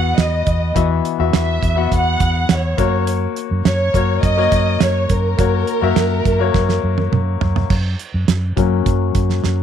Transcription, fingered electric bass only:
Already playing: E2
0.18 E2
0.47 E2
0.76 E2
1.19 E2
1.34 E2
1.62 E2
1.92 E2
2.20 E2
2.50 E2
2.78 F#2
3.51 F#2
3.65 F#2
3.94 F#2
4.23 F#2
4.52 F#2
4.81 F#2
5.10 F#2
5.39 F#2
5.82 F#2
5.96 F#2
6.25 F#2
6.54 F#2
6.84 F#2
7.12 F#2
7.41 F#2
7.70 F#2
8.14 F#2
8.28 F#2
8.57 F#2
8.86 F#2
9.15 F#2
9.45 F#2

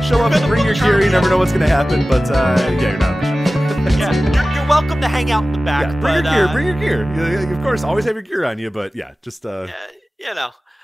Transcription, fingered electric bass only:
Already playing: D2
0.26 D3
0.46 A1
0.80 A1
1.02 A1
1.36 A1
1.57 D2
1.91 C#2
2.12 B2
2.45 F#2
2.67 A1
3.01 F#2
3.22 D3
3.56 D3
3.77 D2
4.11 D2
4.34 D2

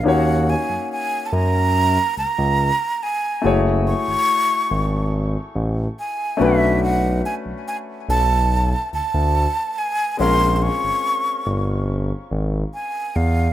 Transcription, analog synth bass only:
0.06 D#2
0.69 F#2
1.33 F#2
2.17 C#2
2.38 C#2
3.44 F#1
4.08 G#1
4.71 G#1
5.55 A1
6.40 B1
7.45 B1
8.09 B1
8.93 D2
9.14 D2
10.20 A#1
10.83 G1
11.47 G1
12.31 G#1
13.16 E2

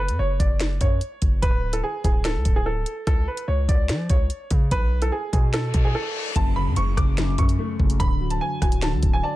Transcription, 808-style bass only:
Already playing: F#1
0.09 F#2
0.19 F#1
0.40 F#1
0.81 F#2
1.22 F#1
1.43 D1
2.04 D1
2.35 D2
2.45 D1
3.07 C#2
3.48 C#2
3.69 C#2
3.89 F3
4.10 C#2
4.51 C#3
4.71 B1
5.33 B2
5.74 B2
6.36 F#1
6.67 F#2
6.77 F#1
6.97 F#1
7.38 F#2
7.79 F#1
8.00 D1
8.62 D1
8.93 D2
9.03 D1

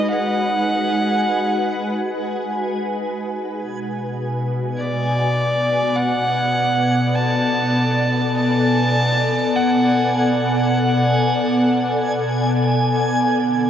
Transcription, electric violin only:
Already playing: D#5
0.09 F#5
4.78 D5
5.96 F#5
7.15 A5
8.37 A5
9.56 F#5
10.17 F#5

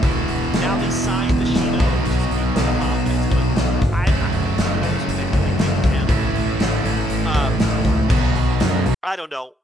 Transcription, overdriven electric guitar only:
0.02 E2 B2 E3 B3 E4 F#4
1.79 B2 F#3 B3 D#4 F#4
4.07 F#2 C#3 F#3 A3 C#4 F#4
6.07 A2 E3 A3 C#4 E4
8.08 B2 F#3 B3 D#4 F#4

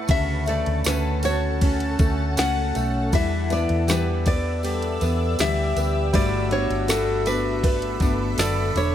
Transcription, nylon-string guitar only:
0.11 E5
0.49 D5
0.87 B4
1.25 C#5
2.39 F#5
3.15 E5
3.52 D5
3.90 B4
4.27 D5
5.41 E5
6.15 D5
6.52 C#5
6.89 A4
7.27 B4
8.40 D5
8.77 C#5

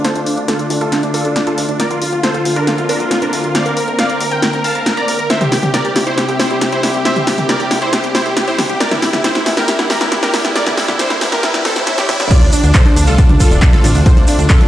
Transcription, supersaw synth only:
0.05 A4 C5
0.15 D4
0.26 D4
0.37 D4
0.48 F4 A4
0.59 D4
0.70 D4
0.81 F4 A4
0.92 D4
1.03 D4
1.14 F4 A4
1.25 D4
1.36 D4
1.47 F4 A4
1.58 D4
1.69 D4
1.80 A#4 D5
1.91 F4
2.02 F4
2.13 F4
2.23 A4 C5
2.34 F4
2.45 F4
2.56 D4 A#4
2.67 F4
2.78 F4
2.89 D4 A#4
3.00 F4
3.11 F4
3.22 D4 A#4
3.33 F4
3.44 F4
3.55 D5 F5
3.66 A#4
3.77 A#4
3.88 A#4
3.99 D5 F5
4.10 A#4
4.21 A#4
4.32 A#4 G5
4.43 A#4
4.53 A#4
4.64 F5 A5
4.75 A#4
4.86 A#4
4.97 D5 A#5
5.08 A#4
5.19 A#4
5.30 C5 E5
5.41 G4
5.52 G4
5.63 G4
5.74 A#4 D5
5.85 G4
5.96 G4
6.07 E4 C5
6.18 G4
6.29 G4
6.40 E4 C5
6.51 G4
6.62 G4
6.72 E4 C5
6.83 G4
6.94 G4
7.05 C5 E5
7.16 G4
7.27 G4
7.38 G4
7.49 A#4 D5
7.60 G4
7.71 G4
7.82 E4 C5
7.93 G4
8.04 G4
8.15 E4 C5
8.26 G4
8.37 G4
8.48 E4 C5
8.59 G4
8.69 G4
8.80 A#4 D5
8.91 E4
9.02 E4
9.13 E4
9.24 E4 C5
9.35 E4
9.46 E4
9.57 G4 A#4
9.68 E4
9.79 E4
9.90 G4 A#4
10.01 E4
10.12 E4
10.23 G4 A#4
10.34 E4
10.45 E4
10.56 A#4 D5
10.66 E4
10.77 E4
10.88 E4
10.99 E4 C5
11.10 E4
11.21 E4
11.32 G4 A#4
11.43 E4
11.54 E4
11.65 C4 A4
11.76 E4
11.87 E4
11.98 E4 G4
12.09 E4
12.20 E4
12.31 F4 D5
12.42 D4
12.53 D4
12.64 D4
12.75 A4 C5
12.85 D4
12.96 D4
13.07 F4 A4
13.18 D4
13.29 D4
13.40 F4 A4
13.51 D4
13.62 D4
13.73 F4 A4
13.84 D4
13.95 D4
14.06 A4 C5
14.17 D4
14.28 D4
14.39 D4
14.50 F4 A4
14.61 D4

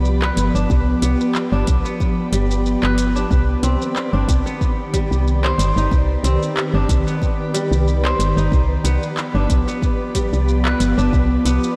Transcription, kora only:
Already playing: G3 B3 D4
0.22 B4
0.55 D4
1.02 B3
1.53 D4
1.85 B3
2.33 G3
2.83 B4
3.15 D4
3.63 C4
4.13 D4
4.46 B3
4.93 G3
5.44 C5
5.77 D#4
6.24 C4
6.74 D4
7.07 B3
7.54 G3
8.05 C5
8.37 D#4
8.84 B3
9.35 D4
9.68 B3
10.15 G3
10.65 B4
10.98 D4
11.46 B3

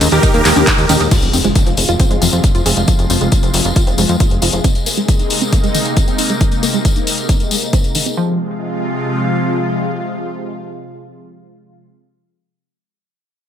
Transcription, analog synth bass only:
0.01 D#2
0.12 D#2
0.34 D#2
0.45 D#2
0.56 D#2
0.78 D#2
0.89 D#2
1.00 D#2
1.22 F1
1.33 F1
1.44 F1
1.66 F1
1.77 F1
1.89 F1
2.11 F1
2.22 F1
2.33 F2
2.55 F1
2.66 F1
2.77 F1
2.99 F1
3.10 F1
3.21 F1
3.43 F1
3.54 F1
3.65 F1
3.87 F1
3.98 F1
4.09 F2
4.31 F1
4.42 F1
4.53 F1

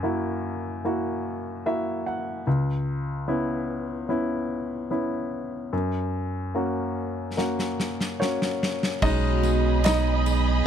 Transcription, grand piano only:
Already playing: F#2
0.03 A#3 E4 F#4
0.85 A#3 E4 F#4
1.66 A#3 E4 F#4 E5
2.06 F#5
2.47 C#2
3.28 B3 C#4 E4
4.09 B3 C#4 E4
4.91 B3 C#4 E4
5.73 F#2
6.55 A#3 C#4 F#4
7.37 A#3 C#4 F#4
8.20 A#3 C#4 F#4 C#5
9.02 G#3 C#4 D#4 D#5
9.85 D#4 D#5

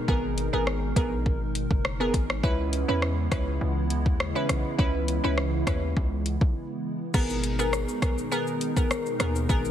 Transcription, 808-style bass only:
0.08 G#1
0.53 G#1
0.96 A#1
1.26 G#1
1.71 F#1
2.14 G#1
2.44 C#2
2.88 E2
3.32 C#2
3.61 C#2
4.06 D#2
4.50 B1
4.79 C#2
5.24 C#2
5.67 D#2
5.97 C#2
6.41 B1
7.14 G#1
8.02 B1
9.20 D#2
9.49 G#1

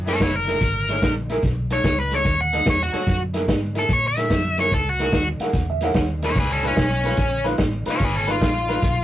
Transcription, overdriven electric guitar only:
0.08 C#4 A4
0.23 E4 C#5
0.36 A#4
1.73 C#5
2.00 B4
2.14 C#5
2.41 F#5
2.70 C#5
2.83 F#4
3.79 A4
3.93 C#5
4.08 E5
4.60 C#5
4.74 A4
4.89 F#4
6.25 E4 C#5
6.39 G#4 B4
6.52 C#4 A4
6.67 C#4
7.90 F4 C#5
8.04 G#4 B4
8.15 C#4 A4
8.31 F4

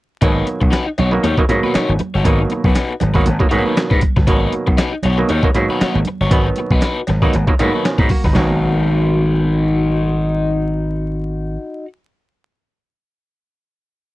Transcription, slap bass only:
0.22 G#1
0.62 B1
0.99 B1
1.23 D#2
1.49 G#2
1.75 muted slap bass stroke
1.89 G#1
2.15 G1
2.25 G#1
2.64 B1
3.02 G#1
3.27 G#1
3.52 G#2
3.91 G#2
4.17 G1
4.28 G#1
4.67 B1
5.05 B1
5.30 D#2
5.55 G#2
5.81 muted slap bass stroke
5.95 G#1
6.21 G1
6.31 G#1
6.71 B1
7.09 G#1
7.35 G#1
7.60 G#2
7.99 G#2
8.24 G1
8.36 G#1

